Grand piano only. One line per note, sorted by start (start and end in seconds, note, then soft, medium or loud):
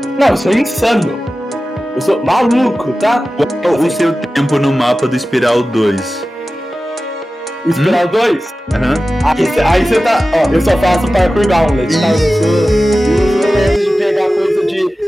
0.03 0.25 C#4 medium
0.28 0.50 B3 medium
0.53 0.75 D#4 medium
0.78 1.00 D#4 medium
1.02 1.24 C#4 medium
1.27 1.49 B3 medium
1.52 1.74 D#4 medium
1.76 1.99 D#4 medium
2.01 2.24 D#4 medium
2.26 2.48 B3 medium
2.51 2.73 D#4 medium
2.75 2.98 D#4 medium
3.00 3.23 C#4 medium
3.25 3.47 B3 medium
3.50 3.72 D#4 medium
3.75 3.97 D#4 medium
4.00 4.22 D#4 medium
4.25 4.47 B3 medium
4.49 4.72 D#4 medium
4.74 4.96 D#4 medium
4.99 5.21 C#4 medium
5.24 5.46 A#3 medium
5.48 5.71 C#4 medium
5.73 5.96 C#4 medium
5.98 6.20 C#4 medium
6.23 6.45 A#3 medium
6.48 6.70 C#4 medium
6.73 6.95 D#4 loud
6.97 7.20 C#4 medium
7.22 7.44 A#3 medium
7.47 7.69 C#4 medium
7.71 7.94 C#4 medium
7.96 8.19 C#4 medium
8.21 8.44 A#3 medium
8.46 8.68 C#4 medium
8.71 8.93 D#4 medium
8.96 9.18 B3 medium
9.20 9.43 C#4 medium
9.45 9.68 B3 medium
9.70 9.92 C#4 medium
9.95 10.17 B3 medium
10.20 10.42 D#4 medium
10.44 10.67 C#4 medium
10.69 10.91 D#4 medium
10.94 11.16 B3 medium
11.19 11.41 C#4 medium
11.44 11.66 B3 medium
11.69 11.91 C#4 medium
11.94 12.16 B3 medium
12.18 12.40 D#4 medium
12.43 12.65 C#4 medium
12.68 12.90 C#4 medium
12.93 13.15 B3 medium
13.18 13.40 C#4 medium
13.43 13.65 B3 medium
13.67 13.76 C#4 medium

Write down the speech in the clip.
Não, eu sou insano. Eu sou maluco, tá? Qual o seu tempo no mapa do Espiral 2? O Espiral 2, Aham. aí você aí cê tá. Ó, eu só faço parkour gauntlet, tá? Eu não sou. Não sou de pegar